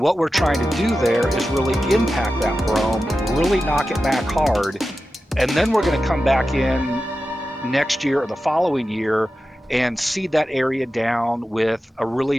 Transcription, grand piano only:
0, 0, Header, 1, 2, 480
1, 0, Start_track
1, 0, Key_signature, -3, "minor"
1, 0, Tempo, 340909
1, 528, Time_signature, 4, 2, 24, 8
1, 17087, End_track
2, 0, Start_track
2, 0, Title_t, "Grand piano"
2, 0, Program_c, 0, 0
2, 480, Note_on_c, 0, 55, 91
2, 502, Note_on_c, 0, 62, 84
2, 526, Note_on_c, 0, 63, 86
2, 549, Note_on_c, 0, 65, 84
2, 569, Note_on_c, 0, 70, 99
2, 748, Control_c, 0, 64, 127
2, 1660, Note_off_c, 0, 55, 0
2, 1681, Note_off_c, 0, 62, 0
2, 1681, Note_on_c, 0, 55, 77
2, 1699, Note_off_c, 0, 63, 0
2, 1702, Note_on_c, 0, 62, 72
2, 1710, Note_off_c, 0, 65, 0
2, 1720, Note_off_c, 0, 70, 0
2, 1726, Note_on_c, 0, 63, 70
2, 1749, Note_on_c, 0, 65, 72
2, 1771, Note_on_c, 0, 70, 88
2, 2380, Note_off_c, 0, 55, 0
2, 2401, Note_on_c, 0, 55, 93
2, 2407, Note_off_c, 0, 62, 0
2, 2419, Note_off_c, 0, 63, 0
2, 2426, Note_on_c, 0, 60, 88
2, 2430, Note_off_c, 0, 65, 0
2, 2441, Note_off_c, 0, 70, 0
2, 2447, Note_on_c, 0, 62, 84
2, 2469, Control_c, 0, 64, 0
2, 2470, Note_on_c, 0, 63, 86
2, 2492, Note_on_c, 0, 70, 102
2, 2759, Control_c, 0, 64, 127
2, 3583, Note_off_c, 0, 55, 0
2, 3604, Note_on_c, 0, 55, 79
2, 3606, Note_off_c, 0, 60, 0
2, 3619, Note_off_c, 0, 62, 0
2, 3627, Note_on_c, 0, 60, 73
2, 3631, Note_off_c, 0, 63, 0
2, 3642, Note_off_c, 0, 70, 0
2, 3649, Note_on_c, 0, 62, 75
2, 3672, Note_on_c, 0, 63, 70
2, 3694, Note_on_c, 0, 70, 88
2, 4318, Note_off_c, 0, 55, 0
2, 4323, Note_on_c, 0, 56, 92
2, 4325, Note_off_c, 0, 60, 0
2, 4340, Note_off_c, 0, 62, 0
2, 4346, Note_off_c, 0, 63, 0
2, 4346, Note_on_c, 0, 60, 86
2, 4363, Note_off_c, 0, 70, 0
2, 4367, Note_on_c, 0, 63, 86
2, 4383, Control_c, 0, 64, 0
2, 4390, Note_on_c, 0, 65, 86
2, 4412, Note_on_c, 0, 72, 104
2, 4637, Control_c, 0, 64, 127
2, 5501, Note_off_c, 0, 56, 0
2, 5522, Note_off_c, 0, 60, 0
2, 5522, Note_on_c, 0, 56, 81
2, 5539, Note_off_c, 0, 63, 0
2, 5544, Note_on_c, 0, 60, 72
2, 5550, Note_off_c, 0, 65, 0
2, 5562, Note_off_c, 0, 72, 0
2, 5567, Note_on_c, 0, 63, 74
2, 5588, Note_on_c, 0, 65, 72
2, 5611, Note_on_c, 0, 72, 88
2, 6237, Note_off_c, 0, 56, 0
2, 6247, Note_off_c, 0, 60, 0
2, 6259, Note_off_c, 0, 63, 0
2, 6270, Note_off_c, 0, 65, 0
2, 6281, Note_off_c, 0, 72, 0
2, 6307, Control_c, 0, 64, 0
2, 8140, Note_on_c, 0, 55, 85
2, 8172, Note_on_c, 0, 60, 76
2, 8207, Note_on_c, 0, 62, 76
2, 8241, Note_on_c, 0, 63, 78
2, 8275, Note_on_c, 0, 70, 94
2, 8505, Control_c, 0, 64, 127
2, 14070, Note_off_c, 0, 55, 0
2, 14086, Note_off_c, 0, 60, 0
2, 14103, Note_off_c, 0, 62, 0
2, 14120, Note_off_c, 0, 63, 0
2, 14137, Note_off_c, 0, 70, 0
2, 15586, Control_c, 0, 64, 0
2, 17087, End_track
0, 0, End_of_file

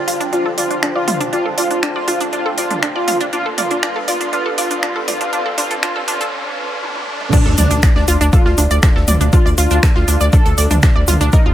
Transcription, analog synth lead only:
0, 0, Header, 1, 2, 480
1, 0, Start_track
1, 0, Key_signature, -1, "minor"
1, 0, Tempo, 500000
1, 1276, Time_signature, 4, 2, 24, 8
1, 11069, End_track
2, 0, Start_track
2, 0, Title_t, "Analog synth lead"
2, 0, Program_c, 0, 81
2, 0, Note_on_c, 0, 65, 84
2, 179, Note_off_c, 0, 65, 0
2, 315, Note_on_c, 0, 65, 91
2, 465, Note_off_c, 0, 65, 0
2, 556, Note_on_c, 0, 65, 86
2, 777, Note_off_c, 0, 65, 0
2, 919, Note_on_c, 0, 65, 91
2, 1139, Note_off_c, 0, 65, 0
2, 1275, Note_on_c, 0, 65, 98
2, 1425, Note_off_c, 0, 65, 0
2, 1517, Note_on_c, 0, 65, 94
2, 1737, Note_off_c, 0, 65, 0
2, 1879, Note_on_c, 0, 65, 88
2, 2099, Note_off_c, 0, 65, 0
2, 2236, Note_on_c, 0, 65, 92
2, 2385, Note_off_c, 0, 65, 0
2, 2475, Note_on_c, 0, 65, 92
2, 2696, Note_off_c, 0, 65, 0
2, 2840, Note_on_c, 0, 65, 93
2, 3059, Note_off_c, 0, 65, 0
2, 3196, Note_on_c, 0, 65, 96
2, 3345, Note_off_c, 0, 65, 0
2, 3437, Note_on_c, 0, 65, 97
2, 3657, Note_off_c, 0, 65, 0
2, 3676, Note_on_c, 0, 65, 101
2, 3825, Note_off_c, 0, 65, 0
2, 3916, Note_on_c, 0, 65, 99
2, 4137, Note_off_c, 0, 65, 0
2, 4156, Note_on_c, 0, 65, 100
2, 4305, Note_off_c, 0, 65, 0
2, 4395, Note_on_c, 0, 65, 98
2, 4616, Note_off_c, 0, 65, 0
2, 4636, Note_on_c, 0, 65, 95
2, 4785, Note_off_c, 0, 65, 0
2, 4877, Note_on_c, 0, 65, 89
2, 5097, Note_off_c, 0, 65, 0
2, 5117, Note_on_c, 0, 65, 104
2, 5266, Note_off_c, 0, 65, 0
2, 5358, Note_on_c, 0, 65, 101
2, 5506, Note_off_c, 0, 65, 0
2, 5597, Note_on_c, 0, 65, 106
2, 5746, Note_off_c, 0, 65, 0
2, 5835, Note_on_c, 0, 65, 110
2, 5985, Note_off_c, 0, 65, 0
2, 7035, Note_on_c, 0, 62, 101
2, 7185, Note_off_c, 0, 62, 0
2, 7277, Note_on_c, 0, 62, 96
2, 7497, Note_off_c, 0, 62, 0
2, 7638, Note_on_c, 0, 62, 95
2, 7858, Note_off_c, 0, 62, 0
2, 7995, Note_on_c, 0, 65, 102
2, 8291, Note_off_c, 0, 65, 0
2, 8956, Note_on_c, 0, 65, 101
2, 9105, Note_off_c, 0, 65, 0
2, 9196, Note_on_c, 0, 65, 95
2, 9417, Note_off_c, 0, 65, 0
2, 9560, Note_on_c, 0, 65, 96
2, 9779, Note_off_c, 0, 65, 0
2, 9918, Note_on_c, 0, 69, 99
2, 10212, Note_off_c, 0, 69, 0
2, 10875, Note_on_c, 0, 63, 106
2, 11025, Note_off_c, 0, 63, 0
2, 11069, End_track
0, 0, End_of_file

